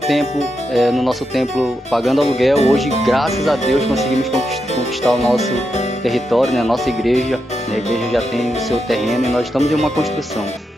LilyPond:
<<
  \new Staff \with { instrumentName = "Harpsichord" } { \time 3/4 \key g \major \tempo 4 = 85 << { d''2~ d''8 r8 | g'8 d''8 c''8 b'8 a'8 g'8 | fis'16 b'16 a'16 g'16 fis'8 a'8 g'4 | r2. |
r2. | } \\ { fis'16 g'16 fis'16 e'16 fis'8 a'16 g'16 fis'8 e'16 d'16 | b8 a16 b16 a8 g16 fis16 g16 a16 b16 c'16 | d'8 c'8 b16 a16 g16 fis16 g4 | b8 fis'8 e'8 d'8 c'8 b8 |
a16 b16 c'16 d'16 e'8 d'16 c'16 b8 d'16 e'16 | } >> }
  \new Staff \with { instrumentName = "Harpsichord" } { \clef bass \time 3/4 \key g \major d2~ d8 r8 | b,8 g,8 a,8 b,8 c8 c8 | d8 e8 d8 c8 b,8 d8 | e8 d8 c8 b,16 g,16 a,16 b,16 c16 d16 |
fis,8 c8 b,8 a,8 g,8 fis,8 | }
>>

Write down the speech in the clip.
tempo eh, no nosso templo pagando aluguel. Hoje, graças a Deus, conseguimos conquist- conquistar o nosso território, né? Nossa igreja, né? A igreja já tem o seu terreno e nós estamos em uma construção.